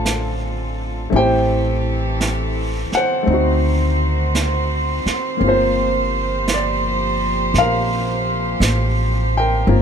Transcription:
Already playing: upright bass A1, cello section D3 A3 C4 F4 A4, grand piano A3 C4 D4 F4 C5 F5 A5
0.05 brush sweep, snare, hi-hat pedal
1.10 upright bass A1, cello section E3 G4 A4, grand piano A3 C4 E4, brush sweep
1.16 grand piano G4 C5 G5
2.21 brush sweep, snare, hi-hat pedal
2.92 grand piano F#5, muted upright bass stroke, snare
2.97 grand piano C5
3.23 grand piano A3 C4
3.27 upright bass D2, cello section D#3 F#4 C5, grand piano D#4, brush sweep
3.34 grand piano F#4
4.35 brush sweep, snare, hi-hat pedal
5.06 muted upright bass stroke, snare
5.37 upright bass G1, grand piano A#3 C4
5.41 cello section F3 A#3 G4, grand piano F4, brush sweep
5.47 grand piano F4 A#4 C5
6.48 brush sweep, snare, hi-hat pedal
6.54 grand piano D5
7.54 upright bass A#1, brush sweep, snare
7.58 grand piano A#4 F5
8.60 upright bass A1, brush sweep, snare, hi-hat pedal
9.37 grand piano A#4 G5
9.67 upright bass G1, grand piano A#3 C4 F4 A#4, cello section A#4, brush sweep

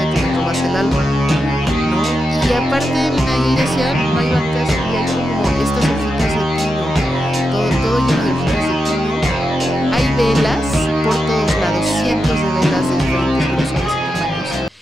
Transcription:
Already playing: picked electric bass D#2, distorted electric guitar D#3
0.15 picked electric bass F1, distorted electric guitar F2, kick, closed hi-hat
0.54 closed hi-hat
0.91 picked electric bass C#2, distorted electric guitar C#3, kick, closed hi-hat
1.29 snare, closed hi-hat
1.67 picked electric bass D#2, distorted electric guitar D#3, kick, closed hi-hat
2.04 closed hi-hat
2.41 picked electric bass F1, distorted electric guitar F2, kick, closed hi-hat
2.80 closed hi-hat
3.17 picked electric bass C2, distorted electric guitar C3, kick, closed hi-hat
3.55 picked electric bass F1, distorted electric guitar F2, snare
3.93 picked electric bass D#2, distorted electric guitar D#3, high tom
4.12 mid tom
4.31 mid tom
4.68 picked electric bass F1, distorted electric guitar F2, kick, closed hi-hat
5.07 closed hi-hat
5.44 picked electric bass C#2, distorted electric guitar C#3, kick, closed hi-hat
5.81 snare, closed hi-hat
6.20 picked electric bass D#2, distorted electric guitar D#3, kick, closed hi-hat
6.58 closed hi-hat
6.95 picked electric bass F1, distorted electric guitar F2, kick, closed hi-hat
7.34 closed hi-hat
7.71 picked electric bass C2, distorted electric guitar C3, kick, closed hi-hat
8.08 picked electric bass F1, distorted electric guitar F2, snare, closed hi-hat
8.47 picked electric bass D#2, distorted electric guitar D#3, kick, closed hi-hat
8.85 closed hi-hat
9.22 picked electric bass F1, distorted electric guitar F2, kick, closed hi-hat
9.60 closed hi-hat
9.97 picked electric bass C#2, distorted electric guitar C#3, kick, closed hi-hat
10.35 snare, closed hi-hat
10.73 picked electric bass D#2, distorted electric guitar D#3, kick, closed hi-hat
11.11 closed hi-hat
11.48 picked electric bass G#1, distorted electric guitar G#2, kick, closed hi-hat
11.86 closed hi-hat
12.24 picked electric bass D#2, distorted electric guitar D#3, kick, closed hi-hat
12.61 picked electric bass F1, distorted electric guitar F2, snare, closed hi-hat
13.00 picked electric bass C2, distorted electric guitar C3, kick, closed hi-hat
13.39 snare
13.58 snare
13.74 picked electric bass F1, distorted electric guitar F2 C3 F3, lead electric guitar G#4, kick, closed hi-hat
14.14 picked electric bass G#1, closed hi-hat
14.30 lead electric guitar G4
14.51 picked electric bass C2, lead electric guitar C5, closed hi-hat

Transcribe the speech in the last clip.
de que les robas el alma. ¿no? Y aparte en la iglesia no hay bancas y hay como estas hojitas de pino, todo, todo lleno de hojitas de pino. Hay velas por todos lados, cientos de velas de diferentes grosores y tamaños.